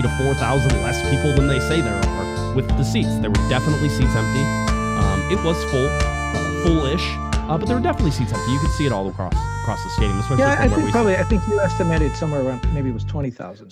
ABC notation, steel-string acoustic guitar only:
X:1
M:4/4
L:1/8
Q:"Swing 16ths" 1/4=91
K:Dm
V:1 name="Steel-string acoustic guitar"
D, D F A A, F A F | A,, D E A A, E A D, | D, D F A A, F A F | z8 |
z8 |]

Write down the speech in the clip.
to four thousand less people than they say there are with the seats. There were definitely seats empty. Um, it was full, uh, full-ish. Uh, but there were definitely seats empty. You could see it all across across the stadium, especially Yeah, from I where think we probably. sit. I think you estimated somewhere around maybe it was twenty thousand.